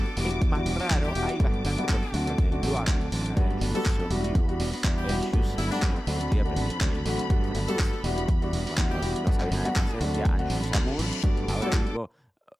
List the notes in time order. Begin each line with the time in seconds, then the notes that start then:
Already playing: A4 D6
0.06 B3 D4 A4, closed hi-hat
0.16 E1 G3 B3 D4 E4 F#4, open hi-hat
0.30 B3 D4 F#4, closed hi-hat
0.41 E2, kick, closed hi-hat
0.55 G3 B3 D4 E4 F#4, closed hi-hat
0.66 E1 G3 B3 D4 F#4, open hi-hat
0.79 B3 D4 F#4, muted fingered electric bass stroke, open hi-hat
0.90 E2 G3 D4 E4 F#4, kick, clap, closed hi-hat
1.04 G4, closed hi-hat
1.15 E1 G3 B3 D4 E4 F#4, open hi-hat
1.29 closed hi-hat
1.39 G2 F#3 G3 A3 B3 D4 F#4 A4, kick, closed hi-hat
1.54 closed hi-hat
1.64 G1 F#3 B3 D4 A4, open hi-hat
1.78 G3 A3 B3 F#4, muted fingered electric bass stroke, closed hi-hat
1.89 G2 F#3 B3 D4 A4, kick, clap, closed hi-hat
2.02 B3 D4 A4, closed hi-hat
2.13 D2 F#3 A3 C4 D4 F#4 A4, open hi-hat
2.27 C4 D4 A4, closed hi-hat
2.38 D2, kick, closed hi-hat
2.51 A3 C4 D4 F#4 A4, closed hi-hat
2.63 A1 F#3 C4 D4 A4, open hi-hat
2.76 C4 D4 A4, closed hi-hat
2.87 D2 F#3 A3 C4 D4 F#4 A4, kick, clap, closed hi-hat
3.01 C4 D4 A4, closed hi-hat
3.12 A1 F#3 C4 D4 A4, open hi-hat
3.26 closed hi-hat
3.36 G2 F#3 G3 A3 B3 D4 F#4 A4 B5, kick, closed hi-hat
3.50 closed hi-hat
3.61 G1 F#3 B3 D4 A4, open hi-hat
3.74 G3 A3 B3 F#4 A4, muted fingered electric bass stroke, closed hi-hat
3.86 G2 F#3 D4 A4, kick, clap, closed hi-hat
3.99 B3 D4 A4, closed hi-hat
4.10 E1 G3 B3 D4 E4 F#4, open hi-hat
4.23 B3 D4 F#4, closed hi-hat
4.35 E2, kick, closed hi-hat
4.48 G3 B3 D4 E4 F#4, closed hi-hat
4.59 E1 G3 B3 D4 F#4, open hi-hat
4.73 B3 D4 F#4, muted fingered electric bass stroke, open hi-hat
4.84 E2 G3 B3 D4 E4 F#4, kick, clap, closed hi-hat
4.98 G4, closed hi-hat
5.08 E1 G3 B3 D4 E4 F#4, open hi-hat
5.23 closed hi-hat
5.33 G2 F#3 G3 A3 B3 D4 F#4 A4, kick, closed hi-hat
5.47 closed hi-hat
5.58 G1 F#3 B3 D4 E4 A4, open hi-hat
5.71 G3 A3 B3 D4 F#4, closed hi-hat
5.82 G2 F#3 B3 D4 A4, kick, clap, closed hi-hat
5.96 B3 D4 A4, closed hi-hat
6.07 D2 F#3 A3 C4 D4 F#4 A4, open hi-hat
6.20 C4 D4 A4, closed hi-hat
6.32 D2, kick, closed hi-hat
6.45 A3 C4 D4 F#4 A4, closed hi-hat
6.56 A1 F#3 C4 D4 A4, open hi-hat
6.69 C4 D4 A4, muted fingered electric bass stroke, closed hi-hat
6.80 D2 F#3 A3 C4 D4 F#4 A4, kick, clap, closed hi-hat
6.94 C4 D4 A4, closed hi-hat
7.05 A1 F#3 A3 C4 D4 F#4 A4, open hi-hat
7.19 closed hi-hat
7.29 G2 F#3 G3 A3 B3 D4 F#4 A4, kick, closed hi-hat
7.44 closed hi-hat
7.54 G1 F#3 B3 D4 A4, open hi-hat
7.68 G3 A3 B3 F#4 A4, muted fingered electric bass stroke, closed hi-hat
7.79 G2 F#3 B3 D4 A4, kick, clap, closed hi-hat
7.92 B3 D4 A4, closed hi-hat
8.03 E1 G3 B3 D4 E4 F#4, open hi-hat
8.17 B3 D4 F#4, closed hi-hat
8.28 E2, kick, closed hi-hat
8.41 G3 B3 D4 E4 F#4, closed hi-hat
8.52 E1 G3 B3 D4 F#4, open hi-hat
8.66 B3 D4 F#4, muted fingered electric bass stroke, open hi-hat
8.77 E2 G3 B3 D4 E4 F#4, kick, clap, closed hi-hat
8.91 G4, closed hi-hat
9.02 E1 G3 B3 D4 E4 F#4, open hi-hat
9.16 closed hi-hat
9.26 G2 F#3 G3 A3 B3 D4 F#4 A4, kick, closed hi-hat
9.40 clap, closed hi-hat
9.51 G1 F#3 B3 D4 A4, open hi-hat
9.65 G3 A3 B3 F#4, muted fingered electric bass stroke, closed hi-hat
9.76 G2 B3 D4 A4, kick, clap, closed hi-hat
9.89 B3 D4 A4, closed hi-hat
10.00 D2 F#3 A3 C4 D4 F#4 A4, open hi-hat
10.14 C4 D4 A4, closed hi-hat
10.25 D2, kick, closed hi-hat, reverse cymbal
10.38 A3 C4 D4 F#4 A4, closed hi-hat
10.49 A1 F#3 C4 D4 A4, open hi-hat
10.63 C4 D4 A4, closed hi-hat
10.74 D2 F#3 A3 C4 D4 F#4 A4, kick, clap, closed hi-hat
10.87 C4 D4 A4, closed hi-hat
10.98 A1 F#3 C4 D4 A4, open hi-hat
11.13 closed hi-hat
11.23 G2 F#3 G3 A3 B3 D4 F#4 A4 D6, kick, closed hi-hat
11.37 closed hi-hat
11.47 G1 F#3 B3 D4 A4, open hi-hat
11.61 G3 A3 B3 F#4 A4, muted fingered electric bass stroke, closed hi-hat
11.72 G2 F#3 D4 A4, kick, clap, closed hi-hat
11.86 B3 D4 A4, closed hi-hat